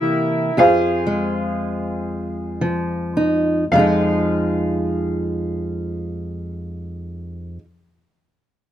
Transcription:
0.00 0.50 C3 medium
0.00 0.50 E3 medium
0.00 0.51 A#3 medium
0.00 0.51 E4 medium
0.00 0.53 E4 medium
0.00 0.51 G4 medium
0.00 0.53 A#4 medium
0.00 0.60 E5 medium
0.57 3.70 F2 medium
0.57 3.12 F4 medium
0.57 3.64 G#4 medium
0.57 3.12 G#4 medium
0.57 3.12 C5 medium
0.57 3.12 F5 medium
1.07 3.74 G#3 medium
2.61 3.64 F3 medium
3.17 3.64 D#4 medium
3.72 7.57 F2 medium
3.72 7.59 F3 medium
3.72 7.61 G#3 medium
3.72 7.53 F5 medium
3.78 7.63 D#4 medium
3.78 7.65 G#4 medium

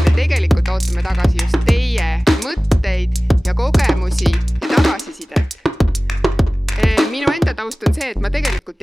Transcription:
0.00 0.52 D#2 medium
0.07 finger snap medium
0.07 kick loud
0.36 closed hi-hat soft
0.51 1.05 A#1 medium
0.51 kick loud
0.66 finger snap soft
0.80 closed hi-hat medium
0.83 closed hi-hat medium
0.85 closed hi-hat medium
0.88 closed hi-hat soft
0.90 closed hi-hat soft
0.93 finger snap soft
0.93 closed hi-hat soft
1.00 finger snap soft
1.05 finger snap soft
1.10 2.23 A#1 loud
1.10 finger snap soft
1.15 finger snap soft
1.20 finger snap soft
1.24 kick loud
1.39 finger snap medium
1.39 closed hi-hat medium
1.54 percussion blips medium
1.69 kick loud
1.69 closed hi-hat soft
1.98 finger snap soft
1.98 closed hi-hat medium
2.27 kick loud
2.27 snare loud
2.42 closed hi-hat medium
2.57 2.81 G#1 loud
2.72 kick loud
2.72 closed hi-hat soft
2.86 3.41 A#1 medium
3.16 closed hi-hat medium
3.30 kick loud
3.45 4.58 A#1 loud
3.45 closed hi-hat soft
3.74 kick loud
3.74 closed hi-hat medium
3.79 closed hi-hat medium
3.84 closed hi-hat soft
3.89 percussion blips loud
4.19 closed hi-hat medium
4.26 kick loud
4.33 finger snap soft
4.48 closed hi-hat soft
4.63 snare medium
4.70 snare medium
4.77 kick loud
4.77 snare medium
4.85 snare loud
4.99 closed hi-hat medium
5.22 closed hi-hat soft
5.36 finger snap soft
5.36 kick loud
5.51 closed hi-hat medium
5.66 percussion blips medium
5.80 6.94 F#1 loud
5.80 kick loud
5.95 closed hi-hat medium
6.10 finger snap medium
6.24 percussion blips medium
6.39 kick loud
6.69 finger snap soft
6.69 closed hi-hat medium
6.72 finger snap soft
6.76 finger snap soft
6.80 finger snap soft
6.80 kick loud
6.98 snare loud
6.98 closed hi-hat medium
7.27 percussion blips medium
7.42 kick loud
7.71 closed hi-hat medium
7.86 kick loud
8.01 closed hi-hat medium
8.16 8.59 F#1 loud
8.45 finger snap medium
8.45 closed hi-hat medium
8.47 finger snap medium
8.50 finger snap soft
8.52 finger snap soft
8.55 finger snap soft

